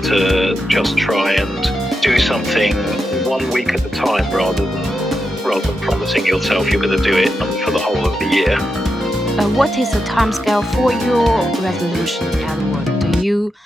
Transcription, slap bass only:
0.04 0.15 C2 medium
0.19 0.28 B1 medium
0.30 0.52 A#1 medium
0.58 0.79 A#1 medium
0.85 1.06 G#1 medium
1.38 1.59 A#1 medium
1.65 1.86 C2 loud
2.06 2.16 A#1 medium
2.18 2.32 D#2 medium
2.32 2.42 E2 medium
2.45 2.66 D#2 loud
2.71 2.92 D#2 medium
3.12 3.22 F2 medium
3.39 3.49 D#2 medium
3.66 3.75 F2 medium
3.92 4.02 D#2 medium
4.19 4.29 C#2 medium
4.31 4.45 A#1 medium
4.45 4.55 A1 medium
4.58 4.79 G#1 loud
4.84 5.06 G#1 medium
5.11 5.33 G1 medium
5.64 5.92 G#1 medium
5.92 6.13 A#1 medium
6.32 6.42 G#1 medium
6.44 6.56 D2 medium
6.59 6.69 C#2 medium
6.71 6.92 C2 loud
6.98 7.19 C2 medium
7.39 7.49 A#1 medium
7.67 7.76 D#2 medium
7.94 8.03 C#2 loud
8.20 8.30 D#2 medium
8.46 8.56 C#2 medium
8.60 8.71 C2 medium
8.75 8.84 B1 medium
8.86 9.07 A#1 loud
9.13 9.40 A#1 loud
9.40 9.61 G#1 medium
9.92 10.20 A#1 medium
10.20 10.41 C2 medium
10.61 10.71 A#1 medium
10.73 10.84 D#2 medium
10.88 10.97 E2 medium
11.01 11.21 D#2 loud
11.26 11.47 D#2 medium
11.67 11.77 G2 medium
11.94 12.04 D#2 medium
12.21 12.30 F2 medium
12.34 12.45 D#2 medium
12.47 12.60 C#2 loud
12.60 12.75 C2 medium
12.75 12.85 A#1 medium
13.01 13.11 C#2 medium
13.14 13.24 F2 loud

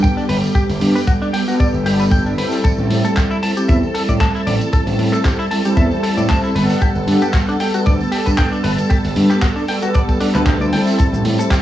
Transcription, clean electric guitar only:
0.03 0.14 G5 medium
0.17 0.23 D4 medium
0.29 0.36 B4 medium
0.55 0.62 G4 medium
0.95 0.99 B4 medium
1.07 1.12 F#4 medium
1.22 1.28 D4 medium
1.33 1.41 G5 medium
1.48 1.54 F#4 medium
1.60 1.67 D5 medium
1.86 1.93 G4 medium
2.00 2.04 B4 medium
2.12 2.23 G5 medium
2.26 2.32 D4 medium
2.38 2.45 B4 medium
2.64 2.71 A4 medium
3.05 3.13 A4 medium
3.16 3.21 G4 medium
3.31 3.37 E4 medium
3.43 3.50 A5 medium
3.57 3.63 G4 medium
3.68 3.76 E5 medium
3.95 4.02 A4 medium
4.09 4.12 D5 medium
4.21 4.31 A5 medium
4.35 4.41 E4 medium
4.47 4.54 D5 medium
4.73 4.80 A4 medium
5.13 5.22 A4 medium
5.25 5.29 G4 medium
5.39 5.45 E4 medium
5.51 5.58 A5 medium
5.65 5.71 G4 medium
5.77 5.84 E5 medium
6.03 6.10 A4 medium
6.17 6.21 D5 medium
6.29 6.40 A5 medium
6.43 6.49 E4 medium
6.55 6.63 B4 medium
6.82 6.89 G4 medium
7.22 7.31 G4 medium
7.34 7.38 F#4 medium
7.48 7.54 D4 medium
7.60 7.67 G5 medium
7.74 7.80 F#4 medium
7.86 7.93 D5 medium
8.12 8.19 G4 medium
8.26 8.30 B4 medium
8.37 8.49 G5 medium
8.52 8.58 D4 medium
8.64 8.71 B4 medium
8.90 8.97 G4 medium
9.30 9.39 G4 medium
9.42 9.47 F#4 medium
9.56 9.62 D4 medium
9.69 9.76 G5 medium
9.83 9.89 F#4 medium
9.95 10.02 D5 medium
10.21 10.28 D4 medium
10.35 10.44 B4 medium
10.47 10.54 G4 medium
10.61 10.65 D5 medium
10.73 10.84 G5 medium
10.99 11.06 A4 medium
11.39 11.48 A4 medium
11.51 11.55 G4 medium

